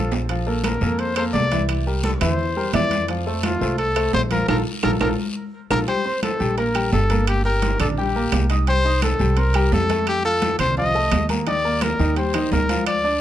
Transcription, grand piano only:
0.00 0.23 F3 medium
0.00 0.23 F4 medium
0.00 0.23 F5 medium
0.29 0.44 F3 medium
0.29 0.44 F4 medium
0.29 0.44 F5 medium
0.47 0.75 A#3 medium
0.47 0.75 A4 medium
0.47 0.75 A#4 medium
0.82 1.10 A#3 medium
0.82 1.10 A4 medium
0.82 1.11 A#4 medium
1.17 1.45 A#3 medium
1.17 1.46 A4 medium
1.17 1.46 A#4 medium
1.51 1.80 E3 medium
1.51 1.80 E4 medium
1.51 1.80 E5 medium
1.86 2.15 G3 medium
1.86 2.15 G4 medium
1.86 2.15 A#4 medium
2.21 2.50 E3 medium
2.21 2.50 E4 medium
2.21 2.50 E5 medium
2.56 2.71 G3 medium
2.56 2.71 G4 medium
2.56 2.71 A#4 medium
2.74 3.02 E3 medium
2.74 3.03 E4 medium
2.74 3.03 E5 medium
3.09 3.23 F3 medium
3.09 3.23 F4 medium
3.09 3.23 F5 medium
3.26 3.55 A3 medium
3.26 3.55 A4 medium
3.26 3.55 C5 medium
3.61 3.89 A3 medium
3.61 3.90 A4 medium
3.61 3.90 C5 medium
3.96 4.25 A3 medium
3.96 4.25 A4 medium
3.96 4.25 C5 medium
4.31 4.45 F3 medium
4.31 4.45 F4 medium
4.31 4.46 F5 medium
4.48 4.60 F4 loud
4.48 4.60 A4 loud
4.48 4.59 A#4 medium
4.83 4.94 F4 medium
4.83 4.95 A4 medium
4.83 4.94 A#4 medium
5.01 5.12 F4 medium
5.01 5.12 A4 medium
5.01 5.12 A#4 medium
5.70 5.82 F4 medium
5.70 5.82 A4 medium
5.70 5.82 A#4 medium
5.88 6.02 G3 medium
5.88 6.02 G4 medium
5.88 6.02 G5 medium
6.05 6.34 C4 medium
6.05 6.34 C5 medium
6.05 6.34 C6 medium
6.40 6.54 G3 medium
6.40 6.55 G4 medium
6.40 6.55 G5 medium
6.58 6.72 A#3 medium
6.58 6.72 A#4 medium
6.58 6.72 A#5 medium
6.75 7.04 G3 medium
6.75 7.04 G4 medium
6.75 7.04 G5 medium
7.10 7.39 A#3 medium
7.10 7.39 A#4 medium
7.10 7.39 A#5 medium
7.45 7.74 G4 medium
7.45 7.74 G5 medium
7.45 7.74 G6 medium
7.80 7.94 D4 medium
7.80 7.94 D5 medium
7.80 7.95 D6 medium
7.97 8.12 G3 medium
7.97 8.12 G4 medium
7.97 8.12 G5 medium
8.16 8.44 A#3 medium
8.16 8.44 A#4 medium
8.16 8.44 A#5 medium
8.50 8.64 D#4 medium
8.50 8.65 D#5 medium
8.50 8.65 D#6 medium
8.68 8.82 G3 medium
8.68 8.82 G4 medium
8.68 8.82 G5 medium
8.85 9.14 D#4 medium
8.85 9.14 D#5 medium
8.85 9.14 D#6 medium
9.20 9.34 G3 medium
9.20 9.34 G4 medium
9.20 9.35 G5 medium
9.37 9.51 C4 medium
9.37 9.52 C5 medium
9.37 9.52 C6 medium
9.55 9.84 G3 medium
9.55 9.84 G4 medium
9.55 9.84 G5 medium
9.90 10.18 A3 medium
9.90 10.19 A4 medium
9.90 10.19 A5 medium
10.25 10.53 F4 medium
10.25 10.53 F5 medium
10.25 10.54 F6 medium
10.60 10.74 C4 medium
10.60 10.74 C5 medium
10.60 10.74 C6 medium
10.77 10.91 F3 medium
10.77 10.92 F4 medium
10.77 10.92 F5 medium
10.95 11.23 A3 medium
10.95 11.23 A4 medium
10.95 11.24 A5 medium
11.29 11.44 A#3 medium
11.29 11.44 A#4 medium
11.29 11.44 A#5 medium
11.47 11.61 D#3 medium
11.47 11.61 D#4 medium
11.47 11.62 D#5 medium
11.65 11.93 A#3 medium
11.65 11.93 A#4 medium
11.65 11.93 A#5 medium
11.99 12.14 D#3 medium
11.99 12.14 D#4 medium
11.99 12.14 D#5 medium
12.16 12.31 G3 medium
12.16 12.31 G4 medium
12.16 12.31 G5 medium
12.34 12.63 D#3 medium
12.34 12.63 D#4 medium
12.34 12.63 D#5 medium
12.69 12.98 F3 medium
12.69 12.98 F4 medium
12.69 12.98 F5 medium
13.04 13.21 D4 medium
13.04 13.21 D5 medium
13.04 13.21 D6 medium

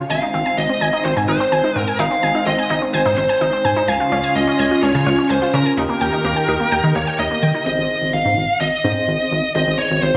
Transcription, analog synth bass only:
0.10 0.20 G#1 loud
0.34 0.43 G#1 loud
0.58 0.67 G#1 loud
0.81 0.91 G#1 loud
1.05 1.14 G#1 loud
1.17 1.26 G#2 loud
1.28 1.38 G#1 loud
1.52 1.62 G#1 loud
1.76 1.85 G#2 loud
1.99 2.09 G#1 loud
2.23 2.32 G#1 loud
2.47 2.56 G#1 loud
2.70 2.80 G#1 medium
2.94 3.03 G#1 loud
3.06 3.15 G#2 loud
3.18 3.27 G#1 loud
3.41 3.51 G#1 loud
3.65 3.74 G#2 loud
3.88 3.98 C#2 loud
4.12 4.21 C#2 medium
4.36 4.45 C#2 loud
4.59 4.69 C#2 loud
4.83 4.92 C#2 loud
4.95 5.04 C#3 loud
5.06 5.16 C#2 loud
5.30 5.40 C#2 loud
5.54 5.63 C#3 loud
5.77 5.87 D#2 loud
6.01 6.10 D#2 medium
6.25 6.34 D#2 loud
6.48 6.58 D#2 medium
6.72 6.81 D#2 loud
6.84 6.93 D#3 loud
6.95 7.05 D#2 loud
7.19 7.28 D#2 loud
7.43 7.52 D#3 loud
7.66 7.76 G#1 loud
7.78 7.88 G#1 loud
8.02 8.11 G#1 loud
8.13 8.23 G#1 loud
8.25 8.35 G#2 loud
8.37 8.47 G#1 loud
8.61 8.70 G#1 loud
8.84 8.94 G#2 loud
9.08 9.17 G#1 loud
9.32 9.41 G#1 loud
9.55 9.65 G#1 loud
9.67 9.77 G#1 medium
9.91 10.00 G#1 loud
10.03 10.12 G#1 loud

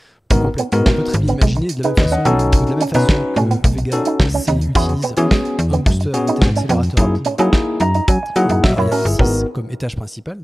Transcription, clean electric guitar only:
0.31 0.39 G#3 medium
0.45 muted clean electric guitar stroke soft
0.59 0.67 B3 medium
0.87 0.95 G#3 medium
1.15 muted clean electric guitar stroke soft
1.28 1.36 B3 medium
1.43 1.50 G#3 medium
1.57 muted clean electric guitar stroke soft
1.84 1.92 D#4 medium
1.98 muted clean electric guitar stroke soft
2.12 2.19 C#4 medium
2.25 2.33 B3 medium
2.67 muted clean electric guitar stroke soft
2.81 2.89 C#4 medium
2.95 3.03 D#4 medium
3.09 muted clean electric guitar stroke soft
3.37 3.45 C#4 medium
3.51 3.59 B3 medium
3.65 3.72 A3 medium
3.78 muted clean electric guitar stroke soft
4.07 4.14 D#4 medium
4.21 muted clean electric guitar stroke soft
4.34 4.42 C#4 medium
4.48 4.56 D#4 medium
4.75 4.83 E4 medium
4.89 muted clean electric guitar stroke soft
5.03 5.11 B3 medium
5.31 5.39 G#3 medium
5.59 muted clean electric guitar stroke soft
5.73 5.81 B3 medium
5.87 5.95 G#3 medium
6.01 muted clean electric guitar stroke soft
6.28 6.36 D#4 medium
6.42 muted clean electric guitar stroke soft
6.56 6.64 C#4 medium
6.70 6.78 B3 medium
7.12 muted clean electric guitar stroke soft
7.26 7.33 C#4 medium
7.40 7.48 C#4 medium
7.54 muted clean electric guitar stroke soft
7.81 7.89 D#4 medium
7.95 8.03 D#4 medium
8.09 8.17 C#4 medium
8.23 muted clean electric guitar stroke soft
8.51 8.58 D#4 medium
8.64 muted clean electric guitar stroke soft
8.78 8.86 E4 medium
8.92 9.00 C#4 medium
9.20 9.37 B3 medium

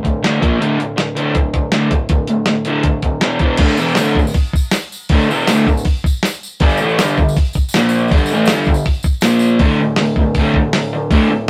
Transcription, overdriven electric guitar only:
0.03 0.21 D2 medium
0.03 0.21 A2 medium
0.23 0.39 D2 medium
0.23 0.41 A2 medium
0.23 0.41 D3 medium
0.40 0.58 A#2 medium
0.40 0.59 F3 medium
0.40 0.60 A#3 loud
0.58 0.77 D2 medium
0.58 0.77 A2 loud
0.58 0.79 D3 loud
0.78 0.95 D2 medium
0.78 0.96 A2 medium
0.96 1.14 D2 medium
0.96 1.15 A2 medium
1.15 1.34 D2 medium
1.15 1.35 A2 loud
1.15 1.35 D3 loud
1.35 1.52 D2 medium
1.35 1.53 A2 medium
1.53 1.71 D2 medium
1.53 1.71 A2 medium
1.72 1.89 D2 medium
1.72 1.90 A2 medium
1.72 1.91 D3 loud
1.91 2.09 D2 medium
1.91 2.09 A2 medium
2.10 2.28 D2 medium
2.10 2.28 A2 medium
2.29 2.47 D2 medium
2.29 2.47 A2 medium
2.48 2.64 D2 medium
2.48 2.65 A2 medium
2.65 2.82 D2 medium
2.65 2.83 A2 medium
2.65 2.85 D3 medium
2.83 3.02 D2 medium
2.83 3.02 A2 medium
3.04 3.21 D2 medium
3.04 3.21 A2 medium
3.21 3.39 E2 medium
3.21 3.40 B2 loud
3.21 3.40 E3 loud
3.40 3.58 E2 medium
3.40 3.59 B2 loud
3.40 3.59 E3 medium
3.58 3.78 D2 loud
3.58 3.79 A2 loud
3.58 3.79 D3 loud
3.78 3.97 E2 medium
3.78 3.98 B2 loud
3.78 3.98 E3 medium
3.98 4.17 D2 medium
3.98 4.16 A2 medium
3.98 4.18 D3 medium
4.18 4.33 D2 medium
4.18 4.33 A2 medium
5.10 5.29 D2 medium
5.10 5.30 A2 loud
5.10 5.30 D3 loud
5.29 5.48 E2 loud
5.29 5.49 B2 loud
5.29 5.48 E3 loud
5.50 5.66 D2 medium
5.50 5.66 A2 loud
5.50 5.68 D3 medium
5.67 5.82 D2 medium
5.67 5.82 A2 medium
6.61 6.79 G2 loud
6.61 6.79 D3 loud
6.61 6.80 G3 loud
6.81 6.98 A2 loud
6.81 6.99 E3 loud
6.81 7.00 A3 loud
7.00 7.17 G2 medium
7.00 7.17 D3 medium
7.00 7.18 G3 medium
7.18 7.33 G2 medium
7.18 7.33 D3 medium
7.75 8.11 A#2 loud
7.75 8.12 F3 loud
7.75 8.12 A#3 loud
8.12 8.30 G2 loud
8.12 8.31 D3 loud
8.12 8.31 G3 loud
8.32 8.49 A2 loud
8.32 8.49 E3 loud
8.32 8.50 A3 loud
8.49 8.67 G2 medium
8.49 8.68 D3 medium
8.49 8.68 G3 medium
8.70 8.83 G2 medium
8.70 8.83 D3 medium
9.23 9.60 A#2 loud
9.23 9.60 F3 medium
9.23 9.61 A#3 loud
9.60 9.78 D2 medium
9.60 9.79 A2 medium
9.60 9.79 D3 loud
9.80 9.97 D2 medium
9.80 9.97 A2 medium
9.99 10.16 D2 medium
9.99 10.16 A2 medium
10.19 10.35 D2 medium
10.19 10.35 A2 medium
10.38 10.55 D2 medium
10.38 10.55 A2 loud
10.38 10.56 D3 loud
10.57 10.73 D2 medium
10.57 10.73 A2 medium
10.74 10.91 D2 medium
10.74 10.91 A2 loud
10.93 11.09 D2 medium
10.93 11.10 A2 medium
11.11 11.29 D2 medium
11.11 11.29 A2 medium
11.11 11.30 D3 loud
11.30 11.47 D2 medium
11.30 11.47 A2 medium

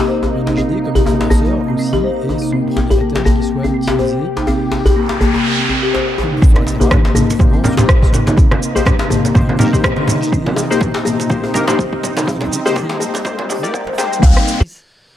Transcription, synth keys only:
6.80 6.92 A#3 medium
6.80 6.92 D#4 medium
6.80 6.92 G4 medium
6.80 6.92 C5 medium
7.40 7.62 A#3 medium
7.40 7.62 D#4 medium
7.40 7.62 G4 medium
7.40 7.62 C5 medium
7.64 7.75 A#3 medium
7.64 7.75 D#4 medium
7.64 7.75 G4 medium
7.64 7.75 A#4 medium
7.78 7.90 A#3 medium
7.78 7.89 D#4 medium
7.78 7.89 G4 medium
7.78 7.89 C5 medium
8.76 8.87 A#3 medium
8.76 8.87 D#4 medium
8.76 8.87 G4 medium
8.76 8.87 C5 medium
9.35 9.57 A#3 medium
9.35 9.57 D#4 medium
9.35 9.57 G4 medium
9.35 9.57 C5 medium
9.59 9.70 A#3 medium
9.59 9.70 D#4 medium
9.59 9.70 G4 medium
9.59 9.70 A#4 medium
9.73 9.85 A#3 medium
9.73 9.85 D#4 medium
9.73 9.85 G4 medium
9.73 9.85 C5 medium
10.71 10.82 A#3 medium
10.71 10.82 D#4 medium
10.71 10.82 G4 medium
10.71 10.82 C5 medium
11.30 11.52 A#3 medium
11.30 11.52 D#4 medium
11.30 11.52 G4 medium
11.30 11.52 C5 medium
11.54 11.65 A#3 medium
11.54 11.65 D#4 medium
11.54 11.65 G4 medium
11.54 11.65 A#4 medium
11.68 11.80 A#3 medium
11.68 11.80 D#4 medium
11.68 11.80 G4 medium
11.68 11.80 C5 medium
12.66 12.77 A#3 medium
12.66 12.77 D#4 medium
12.66 12.77 G4 medium
12.66 12.77 C5 loud
13.25 13.47 A#3 medium
13.25 13.47 D#4 medium
13.25 13.47 G4 medium
13.25 13.47 C5 medium
13.63 13.84 A#3 medium
13.63 13.84 D#4 medium
13.63 13.84 G4 medium
13.63 13.84 D5 loud
13.98 14.20 A#3 medium
13.98 14.20 D#4 medium
13.98 14.20 G4 medium
13.98 14.20 C5 medium
14.61 14.64 A#3 medium
14.61 14.64 D#4 medium
14.61 14.64 G4 medium
14.61 14.64 C5 medium

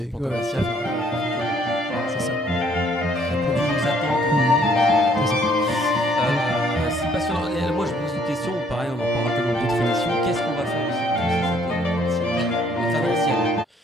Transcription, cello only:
0.29 0.38 A#2 soft
0.57 0.65 A#2 soft
0.84 0.92 A#2 soft
1.12 1.20 A#2 soft
1.39 1.47 A#2 soft
1.66 1.74 A#2 soft
1.92 2.00 A#2 soft
2.19 2.27 A#2 soft
2.47 2.55 F2 soft
2.74 2.82 F2 soft
3.01 3.09 F2 soft
3.28 3.36 F2 soft
3.55 3.63 A#2 soft
3.83 3.91 A#2 soft
4.09 4.17 A#2 soft
4.36 4.44 A#2 soft
4.62 4.70 A2 soft
4.89 4.97 A2 soft
5.16 5.24 A2 soft
5.42 5.50 A2 soft
5.69 5.77 A#2 soft
5.95 6.03 A#2 soft
6.22 6.30 A#2 soft
6.49 6.57 A#2 soft
6.76 6.84 D#2 soft
7.03 7.11 D#2 soft
7.30 7.38 F2 soft
7.58 7.66 F2 soft
7.86 7.94 A#2 soft
8.15 8.23 A#2 soft
8.43 8.51 A#2 soft
8.71 8.79 A#2 soft
8.99 9.48 A#2 soft
9.54 10.02 A#2 soft
10.09 10.56 A#2 soft
10.63 11.10 A#2 soft
11.16 11.64 F2 soft
11.70 12.17 F2 soft
12.23 12.70 A#2 soft
12.77 13.24 A#2 soft
13.29 13.37 A2 soft
13.56 13.64 A2 soft

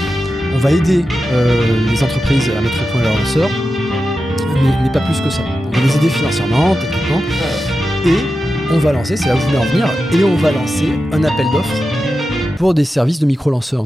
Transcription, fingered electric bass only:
0.04 0.24 G1 medium
0.30 0.39 D2 medium
0.42 0.62 F2 medium
0.69 0.78 E2 medium
0.82 1.01 D2 medium
1.07 1.16 B1 medium
1.19 1.39 D2 medium
1.45 1.55 B1 loud
1.58 1.78 G1 medium
1.85 1.94 C2 medium
1.97 2.17 D2 medium
2.23 2.33 B1 medium
2.36 2.56 D2 medium
2.62 2.72 E2 medium
2.74 2.94 G2 medium
3.00 3.10 D2 loud
3.13 3.33 C2 medium
3.38 3.48 G2 medium
3.51 3.71 A#2 medium
3.77 3.87 A2 medium
3.90 4.10 G2 medium
4.16 4.26 E2 medium
4.28 4.49 G2 medium
4.55 4.65 E2 loud
4.68 4.88 C2 medium
4.94 5.04 F2 medium
5.07 5.27 G2 medium
5.33 5.43 E2 medium
5.46 5.66 G2 medium
5.72 5.82 A2 medium
5.85 6.05 C3 medium
6.11 6.25 A#2 loud
6.23 6.43 G1 loud
6.49 6.59 D2 medium
6.62 6.82 F2 medium
6.89 6.98 E2 medium
7.01 7.21 D2 medium
7.27 7.37 B1 medium
7.40 7.59 D2 medium
7.65 7.75 B1 medium
7.78 7.98 G1 loud
8.05 8.14 C2 medium
8.17 8.37 D2 medium
8.43 8.52 B1 medium
8.55 8.75 D2 medium
8.82 8.91 E2 medium
8.94 9.14 G2 medium
9.20 9.29 F2 medium
9.32 9.52 D2 medium
9.59 9.68 A2 medium
9.71 9.91 C3 medium
9.97 10.07 B2 medium
10.09 10.30 A2 medium
10.36 10.45 F#2 medium
10.48 10.68 A2 medium
10.74 10.84 F#2 medium
10.88 11.08 D2 medium
11.14 11.24 G2 medium
11.26 11.46 A2 medium
11.52 11.62 F#2 medium
11.65 11.85 A2 medium
11.91 12.01 B2 medium
12.03 12.23 D3 medium
12.29 12.39 A1 medium
12.41 12.57 G1 loud

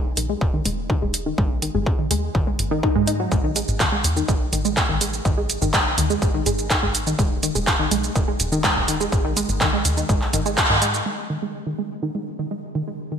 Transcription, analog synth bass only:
0.00 0.13 E1 medium
0.17 0.36 B1 medium
0.41 0.60 E1 medium
0.66 0.98 E1 medium
1.02 1.34 E1 medium
1.38 1.70 G#1 medium
1.75 2.06 G#1 medium
2.11 2.29 D#2 medium
2.35 2.54 G#1 medium
2.59 2.91 G#1 medium
2.96 3.27 G#2 medium
3.32 3.64 A1 medium
3.68 4.00 A1 medium
4.04 4.23 E2 medium
4.28 4.47 A1 medium
4.53 4.85 A1 medium
4.89 5.21 A1 medium
5.25 5.57 G#1 medium
5.62 5.93 G#1 medium
5.98 6.17 D#2 medium
6.22 6.41 G#1 medium
6.46 6.78 G#1 medium
6.83 7.14 G#1 medium
7.19 7.51 E1 medium
7.55 7.87 E1 medium
7.91 8.10 B1 medium
8.16 8.34 E1 medium
8.40 8.72 E1 medium
8.76 9.08 E1 medium
9.12 9.44 G#1 loud
9.49 9.81 G#1 medium
9.85 10.04 D#2 medium
10.09 10.28 G#1 medium
10.33 10.65 G#1 medium
10.70 11.02 G#2 medium

